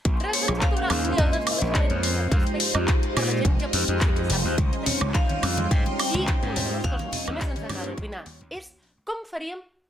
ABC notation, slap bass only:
X:1
M:4/4
L:1/16
Q:1/4=106
K:Bbdor
V:1 name="Slap bass" clef=bass
B,,, z2 B,,, z2 E,,2 F,, z2 B,,, z F,,3 | F,, z2 F,, z2 B,,2 F,,, z F,, F,,3 F,,, E,, | D,, z2 D,, z2 F,,2 A,, z2 D,, z A,,3 | E,, z2 E,, z2 G,,2 B,,, z E,, E,,3 B,,, D,, |]